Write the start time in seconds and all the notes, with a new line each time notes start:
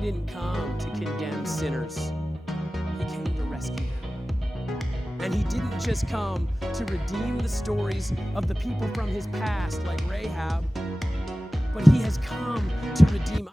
Already playing: G#1
0.02 muted clean electric guitar stroke
0.15 muted clean electric guitar stroke
0.28 B3 F#4 G#4 D#5
0.41 G#1 B3 F#4 G#4 D#5
0.54 G#3 F#4 B4, muted clean electric guitar stroke
0.67 G#1, muted clean electric guitar stroke
0.79 B3 F#4 G#4 D#5
0.93 G#2, muted clean electric guitar stroke
1.05 G#3 F#4 B4, muted clean electric guitar stroke
1.18 D#4 F#4 A#4 D#5
1.31 F#3 D#4 A#4, muted clean electric guitar stroke
1.44 D#2 F#3 D#4 A#4, muted clean electric guitar stroke
1.57 F#3 D#4 F#4 A#4 D#5
1.83 muted clean electric guitar stroke
1.96 D#2 D#4 F#4 A#4 D#5
2.09 muted clean electric guitar stroke
2.35 muted clean electric guitar stroke
2.48 D#2 F#3 D#4 F#4 A#4 D#5
2.61 muted clean electric guitar stroke
2.74 D#2 F#3 D#4 A#4, muted clean electric guitar stroke
2.86 D#4 F#4 A#4 D#5
2.99 D#3 D#4 F#4 A#4 D#5
3.12 muted clean electric guitar stroke
3.25 B3 F#4 A#4 D#5, kick
3.38 D#3 B3 A#4, muted clean electric guitar stroke
3.51 B1, muted clean electric guitar stroke
3.64 B3 F#4 A#4 D#5
3.78 finger snap, kick
3.90 muted clean electric guitar stroke
4.03 B1 B3 F#4 A#4 D#5
4.16 muted clean electric guitar stroke
4.29 muted clean electric guitar stroke, kick
4.42 B3 F#4 A#4 D#5
4.55 B1 B3 F#4 A#4 D#5
4.68 D#3 B3 G#4, muted clean electric guitar stroke
4.81 B1, finger snap, muted clean electric guitar stroke, kick
4.93 B3 F#4 A#4 D#5
5.06 B2, muted clean electric guitar stroke
5.19 D#3 B3 A#4, muted clean electric guitar stroke
5.32 C#4 F#4 A#4 E5, kick
5.45 F#3 E4 A#4, muted clean electric guitar stroke
5.58 F#1 F#3 E4 F#4, muted clean electric guitar stroke
5.71 F#3 C#4 E4 F#4 A#4 E5
5.84 finger snap, kick
5.97 muted clean electric guitar stroke
6.10 F#1 C#4 F#4 A#4 E5
6.23 muted clean electric guitar stroke
6.36 kick
6.49 muted clean electric guitar stroke
6.61 F#1 F#3 C#4 E4 F#4 A#4 C#5 E5
6.75 muted clean electric guitar stroke
6.87 F#1 F#3 E4 A#4, finger snap, muted clean electric guitar stroke, kick
7.00 C#4 F#4 A#4 E5
7.13 G#1 G#3 B3 F#4 G#4 B4 D#5
7.26 muted clean electric guitar stroke
7.39 B3 F#4 G#4 D#5, kick
7.52 G#3 F#4 C#5, muted clean electric guitar stroke
7.65 G#1, muted clean electric guitar stroke
7.78 B3 F#4 G#4 D#5
7.91 finger snap, kick
8.04 muted clean electric guitar stroke
8.17 G#1 B3 F#4 G#4 D#5
8.30 muted clean electric guitar stroke
8.43 muted clean electric guitar stroke, kick
8.56 B3 F#4 G#4 D#5
8.68 G#1 B3 F#4 G#4 D#5
8.82 G#3 F#4 B4, muted clean electric guitar stroke
8.95 G#1, finger snap, muted clean electric guitar stroke, kick
9.07 B3 F#4 G#4 D#5
9.20 G#2, muted clean electric guitar stroke
9.33 G#3 F#4 B4, muted clean electric guitar stroke
9.46 D#4 F#4 A#4 D#5, kick, closed hi-hat
9.59 F#3 D#4 A#4
9.72 D#2 F#3 D#4 A#4, muted clean electric guitar stroke, closed hi-hat
9.85 F#3 D#4 F#4 A#4 D#5
9.98 finger snap, kick, closed hi-hat
10.11 muted clean electric guitar stroke
10.24 D#2 D#4 F#4 A#4 D#5, closed hi-hat
10.37 muted clean electric guitar stroke
10.50 kick, closed hi-hat
10.62 muted clean electric guitar stroke
10.75 F#2 F#3 C#4 E4 F#4 A#4 E5, closed hi-hat
10.88 muted clean electric guitar stroke
11.01 F#2 F#3 E4 A#4, finger snap, muted clean electric guitar stroke, kick, closed hi-hat
11.14 C#4 F#4 A#4 E5
11.27 F#3 C#4 F#4 A#4 E5, closed hi-hat
11.40 muted clean electric guitar stroke
11.53 D#3 F#3 D#4 F#4 A#4 D#5, kick, snare, riser
11.66 muted clean electric guitar stroke
11.79 B2 D#3 B3 A#4, muted clean electric guitar stroke
11.92 D#4 F#4 A#4 D#5
12.05 kick, snare
12.18 muted clean electric guitar stroke
12.30 A#2 D#3 D#4 F#4 A#4 B4 D#5
12.44 muted clean electric guitar stroke
12.56 muted clean electric guitar stroke, kick, snare
12.69 D#4 F#4 A#4 D#5
12.82 B2 D#3 B3 D#4 F#4 A#4 D#5
12.95 muted clean electric guitar stroke
13.08 A#2, muted clean electric guitar stroke, kick, snare
13.21 D#4 F#4 A#4 D#5
13.34 B2 D#3 B3 A#4, muted clean electric guitar stroke